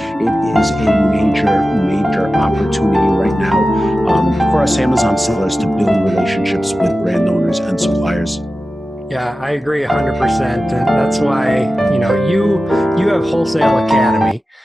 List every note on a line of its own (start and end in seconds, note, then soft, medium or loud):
0.00 0.55 A2 soft
0.00 0.29 E3 soft
0.00 0.15 C#4 soft
0.00 0.61 E4 soft
0.00 0.61 C#5 soft
0.00 0.61 E5 soft
0.00 0.61 A5 medium
0.00 0.61 A#5 medium
0.15 0.38 C#4 soft
0.27 0.53 E3 soft
0.27 0.58 G5 medium
0.43 0.58 A3 soft
0.54 2.30 D2 soft
0.54 0.88 F5 medium
0.74 0.98 D3 soft
0.87 1.13 A3 soft
0.87 1.47 E5 medium
1.04 1.28 F4 soft
1.20 1.43 D4 soft
1.34 1.57 A4 soft
1.47 1.72 D4 soft
1.47 2.06 G5 medium
1.64 1.87 A4 soft
1.78 2.02 D4 soft
1.92 2.16 F4 soft
2.05 2.30 A3 soft
2.05 2.35 F5 medium
2.22 2.37 A2 soft
2.34 3.22 D2 soft
2.34 2.94 G5 medium
2.50 2.75 G3 soft
2.65 2.89 A#3 soft
2.81 3.05 E4 soft
2.95 3.19 G4 soft
2.95 3.53 A5 medium
3.11 3.25 A#4 soft
3.25 4.09 C#2 soft
3.39 3.62 G3 soft
3.52 3.77 A3 soft
3.52 4.10 A#5 medium
3.68 3.91 E4 soft
3.82 4.05 G4 soft
3.97 4.12 A4 soft
4.09 5.84 D2 soft
4.09 4.40 A5 medium
4.26 4.50 F3 soft
4.40 4.65 A3 soft
4.40 4.99 G5 medium
4.56 4.80 D4 soft
4.71 4.94 F4 soft
4.85 5.08 A4 soft
4.97 5.23 D5 soft
4.97 5.28 F5 medium
5.14 5.37 A4 soft
5.28 5.52 F4 soft
5.43 5.67 D4 soft
5.59 5.83 A3 soft
5.74 5.89 A2 soft
5.87 6.82 G2 soft
5.87 6.19 E5 medium
6.05 6.30 G3 soft
6.18 6.45 A#3 soft
6.18 6.83 F5 medium
6.35 6.61 D4 soft
6.51 6.77 G4 soft
6.67 6.84 A#4 soft
6.80 7.81 A2 soft
6.80 7.15 E5 medium
6.99 7.27 G3 soft
7.14 7.44 A3 soft
7.14 7.50 D5 medium
7.32 7.61 C#4 soft
7.49 7.78 G4 soft
7.49 7.84 C#5 soft
7.68 7.85 A4 soft
7.80 9.86 D2 soft
7.80 9.87 F3 soft
7.80 9.88 A3 soft
7.80 9.88 D4 soft
7.80 9.58 D5 soft
9.90 11.77 D2 soft
9.90 10.22 A4 soft
9.90 10.22 D5 soft
9.90 10.24 F5 medium
10.22 10.76 A2 soft
10.22 10.79 G5 medium
10.56 11.07 F3 soft
10.80 10.88 G5 soft
10.87 11.39 A3 soft
10.87 11.47 A4 soft
10.87 11.47 D5 soft
10.87 11.50 F5 medium
11.19 11.69 D4 soft
11.47 11.80 A3 soft
11.47 11.80 E5 medium
11.78 13.58 G2 soft
11.78 12.10 D5 medium
12.10 12.60 G3 soft
12.10 12.71 C5 medium
12.41 12.90 E3 soft
12.70 13.20 A#3 soft
12.70 13.01 E4 medium
12.70 13.58 G4 soft
12.70 13.62 A#4 medium
13.03 13.51 E4 soft
13.33 13.63 A#3 soft
13.61 14.31 A2 soft
13.61 13.90 C#5 medium
13.61 13.90 E5 medium
13.61 13.92 A5 medium
13.91 14.31 A3 soft
13.91 14.06 A#5 medium
14.06 14.21 A5 medium
14.21 14.31 E3 soft
14.21 14.31 G5 medium